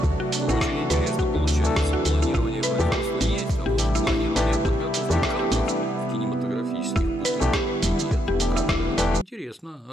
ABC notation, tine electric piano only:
X:1
M:4/4
L:1/16
Q:"Swing 16ths" 1/4=104
K:Em
V:1 name="Tine electric piano"
z3 [E,A,DF]8 [E,A,DA]4- [E,A,DA] | z3 [E,A,DG] z6 [E,A,DG]4 [E,A,DG] z | z3 [E,A,DG]4- [E,A,DG] z8 | z3 [E,A,DG] z6 [E,A,DG]4 [E,A,DG] z |]